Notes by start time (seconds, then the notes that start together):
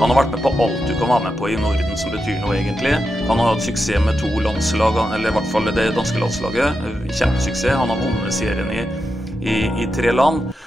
0.07 C#2 E3 B3 C#4 D#4 F#4 F#5
0.37 D#5
0.52 C#3 E3 B3 C#4 D#4 F#4
0.67 C#5
0.82 C#2 E3 B3 C#4 D#4 F#4
0.97 C#3
1.56 C#2 E5
1.86 E2
2.16 G#1 F#5
2.46 A#1 F#3 A#3 C#4 D4 G#4 G#5
2.77 E5
2.90 A#2 F#3 A#3 C#4 D4 G#4
3.06 D5
3.20 A#1 F#3 G#3 A#3 D4 G#4
3.36 A#2
3.65 A#1
3.95 D2 C#5
4.25 C#2
4.54 D#2 F#3 A#3 C#4 D#4 A#4 D#5
4.86 F#5
5.16 D#5
5.29 D#3 F#3 A#3 C#4 D#4 A#4
5.58 D#2 F#3 A#3 C#4 D#4 A#4
5.74 D#3
5.91 C#5
6.04 A#2 D#5
6.34 A#1
6.63 D#2
6.94 A#1
7.09 C#5
7.23 B1 F#3 B3 C#4 D#4 A#4
7.67 B2 F#3 B3 C#4 D#4 A#4
7.97 B1 F#3 B3 C#4 D#4 A#4
8.12 B2
8.42 B1
8.72 D#2
9.02 B1
9.32 A#1
9.46 F#3 B3 C#4 D#4 A#4
9.61 B1 F#3 B3 C#4 D#4 A#4
9.91 B1
10.06 F#3 B3 C#4 D#4 A#4
10.36 A#1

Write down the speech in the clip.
Han har vært med på alt du kan være med på i Norden som betyr noe, egentlig. Han har hatt suksess med to landslag, eller i hvert fall det danske landslaget. Kjempesuksess. Han har vunnet serien i, i, i tre land.